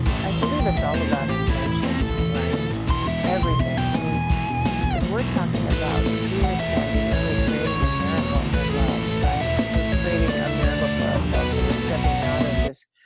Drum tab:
CC |x---------------|----------------|x---------------|----------------|
HH |----o---o---o---|o---o---o---o---|----o---o---o---|o---o-----------|
SD |----o-------o---|----o-------o---|----o-------o---|----o---o---o-o-|
FT |----------------|----------------|----------------|----------------|
BD |o-----ooo-------|o-----ooo-------|o-----ooo-------|o-----ooo-------|

CC |x-x-x-x-x-x-x-x-|x-x-x-x-x-x-x-x-|x-x-x-x-x-x-x-x-|x-x-x-x-x-x-----|
HH |----------------|----------------|----------------|----------------|
SD |----o-------o---|----o-------o---|----o-------o---|----o-------o---|
FT |----------------|----------------|----------------|--------------o-|
BD |o--o----o-----o-|o--o----o-----o-|o--o----o-----o-|o--o----o-------|

CC |x-x-x-x-x-x-x-x-|
HH |----------------|
SD |----o-------o---|
FT |----------------|
BD |o--o----o-----o-|